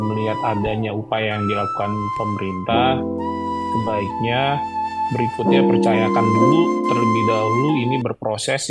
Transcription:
Already playing: B2 D4 E4 G4 C5
0.01 B5
1.31 F6
1.36 E6
1.81 C6
2.70 F2 A3 C4
2.74 E4 G4 B4
3.18 B5
4.10 A5
5.45 G3 C#4 D#4 F4 A#4
5.93 C6
6.35 A3 C4 D4
6.40 F4 C5
6.84 C6
7.69 G#5
7.74 A5

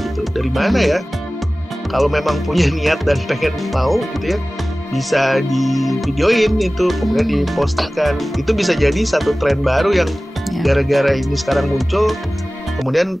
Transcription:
Already playing: D2 D3 F3 A3 F4, downlifter
0.00 D4 F4
0.27 D2, kick, closed hi-hat
0.41 high woodblock
0.55 A3 D4 F4 G4, cabasa
0.69 D#2 A3 D4 G4, cross-stick
0.84 cross-stick, snare, closed hi-hat
1.13 D2 A3 D4 F4, kick, cabasa
1.27 A3 D4 F4
1.42 D#2 G3 A#3 D#4, kick, closed hi-hat, high woodblock
1.70 G3 A#3 D#4 F4, cabasa
1.85 D2 G3 D#4 G4, kick, high woodblock
2.00 closed hi-hat
2.28 D#2 G3 A#3 D#4 F4, cross-stick, snare, cabasa, high woodblock
2.43 muted clean electric guitar stroke
2.57 D#2, kick, closed hi-hat
2.72 high woodblock
2.86 G3 A#3 D#4 F4, cross-stick, snare, cabasa
3.00 F2 G3 D#4 G4, kick, cross-stick
3.15 closed hi-hat
3.44 D#2 G3 A#3 D#4 F4, cabasa
3.58 G3 D#4 G4, snare
3.73 D#2, kick, closed hi-hat, high woodblock
4.01 G3 A#3 D#4 F4 G4, cabasa
4.16 D2 G3 D#4 G4, kick, high woodblock
4.30 closed hi-hat
4.59 D#2 G3 A#3 D#4 F4, kick, cross-stick, snare, cabasa, high woodblock
4.73 muted clean electric guitar stroke
5.17 D#4 G4
5.31 G3 D#4 F4
5.74 D#4 F4
5.89 G3 D#4 G4
6.04 D2 D3 F3 A3, kick, closed hi-hat, high woodblock
6.32 A3 D4 F4, cabasa
6.47 C2 A3 D4 G4, kick, high woodblock
6.61 closed hi-hat
6.90 D2 A3 D4 F4 G4, cross-stick, snare, cabasa, high woodblock
7.19 D2, kick, closed hi-hat
7.33 high woodblock
7.47 A3 D4 F4, cross-stick, snare, cabasa
7.62 D#2 A3 D4 F4, kick, cross-stick
7.77 closed hi-hat
8.05 D2 A3 D4 F4, cabasa
8.20 A3 D4 F4, snare
8.34 D2, kick, closed hi-hat, high woodblock
8.63 A3 D4 F4, cabasa
8.77 C2 A3 D4 F4, kick, high woodblock
8.92 snare, closed hi-hat
9.20 D2 A3 D4 F4, kick, cross-stick, snare, cabasa, high woodblock
9.35 muted clean electric guitar stroke
9.50 D2, kick, closed hi-hat
9.64 high woodblock
9.78 A3 D4 F4, cabasa
9.93 D#2 A3 D4 G4, cross-stick
10.07 cross-stick, snare, closed hi-hat
10.36 D2 A3 D4 F4 G4, kick, cabasa
10.50 A3 D4 F4
10.65 D#2 G3 A#3 D#4 F4, kick, closed hi-hat, high woodblock
10.93 G3 D#4 F4, cabasa
11.08 D2 G3 D#4 G4, kick, high woodblock
11.23 closed hi-hat
11.51 D#2 G3 D#4 F4 G4, cross-stick, snare, cabasa, high woodblock
11.66 muted clean electric guitar stroke
11.80 D#2, kick, closed hi-hat
11.95 high woodblock
12.09 G3 D#4 F4, cross-stick, snare, cabasa
12.23 F2 G3 D#4 F4, kick, cross-stick
12.38 closed hi-hat
12.67 D#2 G3 D#4 F4, cabasa

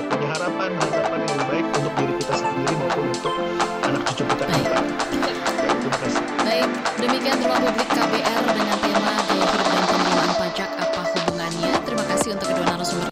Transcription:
Already playing: riser
0.11 A2 E3 A3 C4 E4 A4 C5, clap
0.35 open hi-hat
0.46 E3 A3 C4 E4 A4 D5
0.70 E4 A4 C5
0.81 E3 A3 C4 G4, clap, open hi-hat
0.93 E4 A4 C5 E5
1.05 clap
1.16 E3 A3 C4 E4
1.28 E4 A4 D5 G5, open hi-hat
1.40 G5, clap
1.51 E3 A3 C4 E4
1.63 E4 A4 E5
1.74 clap, open hi-hat
1.97 F2 F3 A3 C4 F4 A4 C5, clap
2.21 open hi-hat
2.32 F3 A3 C4 F4 A4 D5 A5, clap
2.44 A5
2.56 F4 A4 C5
2.67 F3 A3 C4 G4, clap, open hi-hat
2.79 F4 A4 C5
2.91 clap
3.02 F3 A3 C4 F4
3.14 open hi-hat
3.26 F4 A4 C5 C6
3.37 F3 A3 C4 F4
3.60 F3 A3 C4 F4 A4 F5, clap, open hi-hat
3.83 D2 D3 F3 A3 C4 D4 F4 A4 D5, clap, closed hi-hat
3.95 closed hi-hat
4.07 clap, open hi-hat
4.18 F3 A3 C4 D4 F4 A4 E5, closed hi-hat
4.30 clap, closed hi-hat
4.42 C4 D4 F4 A4 D5, closed hi-hat
4.53 F3 A3 C4 E4, clap, open hi-hat
4.65 C4 D4 F4 A4 D5 E5, closed hi-hat
4.76 F3 A3 C4 D4 F4 A4 D5, clap, closed hi-hat
4.89 closed hi-hat
5.00 clap, open hi-hat
5.11 F3 A3 C4 D4 F4 A4 E5, closed hi-hat
5.23 clap, closed hi-hat
5.35 C4 D4 F4 A4 D5, closed hi-hat
5.46 F3 A3 C4 E4, clap, open hi-hat
5.58 C4 D4 F4 A4 D5 E5, closed hi-hat
5.69 G2 F3 A3 B3 D4 F4 G4 A4 D5, clap, closed hi-hat
5.82 closed hi-hat
5.93 clap, open hi-hat
6.04 F3 A3 B3 D4 F4 A4 E5, closed hi-hat
6.16 clap, closed hi-hat
6.28 B3 D4 F4 A4 D5, closed hi-hat
6.39 F3 A3 B3 E4, clap, open hi-hat
6.51 B3 D4 F4 A4 D5 E5, closed hi-hat
6.62 F3 A3 B3 D4 F4 A4 D5, clap, closed hi-hat
6.74 closed hi-hat
6.86 clap, open hi-hat
6.97 F3 A3 B3 D4 F4 A4 E5, closed hi-hat
7.09 clap, closed hi-hat
7.21 B3 D4 F4 A4 D5, closed hi-hat
7.32 F3 A3 B3 E4, clap, open hi-hat
7.44 B3 D4 F4 A4 D5 E5, closed hi-hat
7.55 A2 E3 A3 C4 D4 E4 A4 D5 E5, clap, closed hi-hat
7.67 clap, closed hi-hat
7.79 clap, open hi-hat
7.90 E3 A3 C4 D4 E4 A4 E5, clap, closed hi-hat
8.02 E3 A3 C4 D4 E4 A4 D5 E5, clap, closed hi-hat
8.14 clap, closed hi-hat
8.26 clap, open hi-hat
8.37 E3 A3 C4 D4 E4 A4 E5, clap, closed hi-hat
8.48 E3 A3 C4 D4 E4 A4 D5 E5, clap, closed hi-hat
8.61 clap, closed hi-hat
8.72 clap, open hi-hat
8.83 E3 A3 C4 D4 E4 A4 E5, clap, closed hi-hat
8.95 E3 A3 C4 D4 E4 A4 D5 E5, clap, closed hi-hat
9.07 clap, closed hi-hat
9.19 clap, open hi-hat
9.30 E3 A3 C4 D4 E4 A4 E5, clap, closed hi-hat
9.41 F2 F3 A3 C4 D4 F4 A4 D5 E5, clap, closed hi-hat
9.48 clap
9.54 clap, closed hi-hat
9.59 clap
9.65 F3 A3 C4 D4 F4 A4 D5 E5, clap, open hi-hat
9.71 clap
9.77 clap, closed hi-hat
9.83 clap
9.88 F3 A3 C4 D4 F4 A4 D5 E5, clap, closed hi-hat
9.94 clap
10.00 clap, closed hi-hat
10.06 clap
10.11 F3 A3 C4 D4 F4 A4 D5 E5, clap, open hi-hat
10.18 clap
10.23 clap, closed hi-hat
10.29 clap
10.35 E5, swell
10.58 E5
10.81 E5, snare
10.93 snare
11.05 E5
11.16 snare
11.28 D2 D3 A3 C4 D4 F4 A4 D5, kick, closed hi-hat, crash, ride, sub drop, cabasa
11.40 closed hi-hat
11.51 open hi-hat, ride, cabasa
11.63 D2 C4 D4 F4 A4 E5, closed hi-hat, cabasa
11.74 kick, clap, closed hi-hat, ride, cabasa
11.86 D2 C4 D4 F4 A4 D5, closed hi-hat
11.98 open hi-hat, ride, cabasa
12.09 D2 C4 D4 F4 A4 D5, closed hi-hat, cabasa
12.21 kick, closed hi-hat, ride, cabasa
12.33 closed hi-hat
12.44 D2 C4 D4 F4 A4 E5, open hi-hat, ride, cabasa
12.56 closed hi-hat, cabasa
12.67 kick, clap, closed hi-hat, ride, cabasa
12.79 D2 C4 D4 F4 A4 F5, closed hi-hat, cabasa
12.91 open hi-hat, ride, cabasa
13.02 closed hi-hat, cabasa

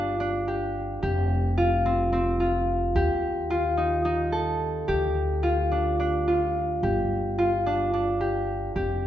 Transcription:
Already playing: G1 C4 D4 F4 G4
0.20 D4
0.48 G4
1.03 F1 G4
1.58 F4
1.86 C4
2.13 C4
2.40 F4
2.95 D#2 G4
3.50 F4
3.77 D#4
4.05 D#4
4.32 A4
4.88 D2 G4
5.43 F4
5.72 D4
6.00 D4
6.28 F4
6.83 G1 G4
7.38 F4
7.66 D4
7.93 D4
8.21 G4
8.76 F1 G4

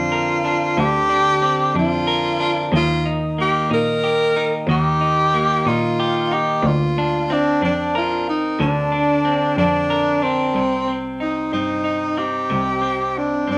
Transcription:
Already playing: F2 D3 C4 D4 F4
0.12 A#4
0.45 D4
0.77 D2 D3 G4
1.09 D4
1.42 C4
1.74 F2 D4
1.79 F4
2.07 A#4
2.40 D4
2.72 D#2 D#3 F4
3.05 D#4
3.38 A#3 G4
3.70 A#2 D#4 A#4
4.04 G4
4.36 D#4
4.67 D#2 D#3 G4
5.01 D#4
5.34 A#3
5.65 A#2 D#4 F4
6.00 G4
6.31 D#4 G4
6.63 D2
6.67 F4
6.98 D4
7.30 C4 D4
7.61 F2 D4
7.95 F4 A#4
8.29 D#4
8.59 D2 D3 D4
8.92 D4
9.25 C4
9.57 F2 D4
9.90 A#4
10.22 C4 D4
10.54 C2 C3
10.88 C4
11.20 D#4
11.53 G2 C4 D#4
11.84 D#4
12.17 C4 G4
12.50 C2 C3
12.82 C4
13.18 D4
13.47 G2 C4 D4

